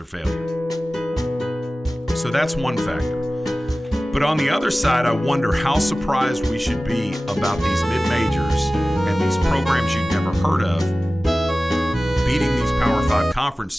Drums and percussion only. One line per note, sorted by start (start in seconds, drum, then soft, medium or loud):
0.25 kick soft
0.25 closed hi-hat soft
0.48 closed hi-hat soft
0.70 cross-stick soft
0.70 closed hi-hat soft
0.94 closed hi-hat soft
1.16 kick soft
1.16 cross-stick soft
1.16 closed hi-hat soft
1.40 closed hi-hat soft
1.62 closed hi-hat soft
1.85 kick soft
1.85 closed hi-hat soft
2.08 kick soft
2.08 cross-stick soft
2.08 closed hi-hat medium
2.31 closed hi-hat soft
2.54 closed hi-hat soft
2.77 cross-stick medium
2.77 closed hi-hat soft
3.00 kick soft
3.00 closed hi-hat soft
3.23 closed hi-hat soft
3.46 cross-stick soft
3.46 closed hi-hat soft
3.68 kick medium
3.68 closed hi-hat soft
3.91 kick soft
3.91 closed hi-hat soft
4.15 closed hi-hat soft
4.37 cross-stick soft
4.37 closed hi-hat soft
4.60 closed hi-hat soft
4.83 kick soft
4.83 cross-stick soft
4.83 closed hi-hat soft
5.06 closed hi-hat soft
5.29 closed hi-hat soft
5.52 kick medium
5.52 closed hi-hat soft
5.75 kick soft
5.75 cross-stick soft
5.75 closed hi-hat medium
5.98 closed hi-hat soft
6.21 closed hi-hat soft
6.44 kick medium
6.44 cross-stick medium
6.44 closed hi-hat soft
6.66 kick soft
6.66 closed hi-hat soft
6.90 closed hi-hat soft
7.12 snare soft
7.28 snare soft
7.43 snare soft
7.59 kick soft
7.59 closed hi-hat soft
7.82 closed hi-hat soft
8.04 cross-stick medium
8.04 closed hi-hat soft
8.28 closed hi-hat soft
8.50 kick soft
8.50 cross-stick soft
8.50 closed hi-hat soft
8.73 closed hi-hat soft
8.96 closed hi-hat soft
9.19 closed hi-hat soft
9.41 kick medium
9.41 cross-stick soft
9.41 closed hi-hat soft
9.65 closed hi-hat soft
9.87 closed hi-hat soft
10.10 cross-stick medium
10.10 closed hi-hat soft
10.33 kick medium
10.33 closed hi-hat soft
10.56 closed hi-hat soft
10.79 cross-stick soft
10.79 closed hi-hat soft
11.02 closed hi-hat soft
11.24 kick medium
11.24 closed hi-hat soft
11.47 closed hi-hat soft
11.71 cross-stick soft
11.71 closed hi-hat soft
11.93 closed hi-hat soft
12.16 kick soft
12.16 cross-stick soft
12.16 closed hi-hat soft
12.40 closed hi-hat soft
12.62 closed hi-hat soft
12.85 closed hi-hat soft
13.07 kick medium
13.07 cross-stick medium
13.07 closed hi-hat soft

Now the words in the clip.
or failure. So that's one factor. But on the other side, I wonder how surprised we should be about these mid majors and these programs you'd never heard of beating these Power Five conference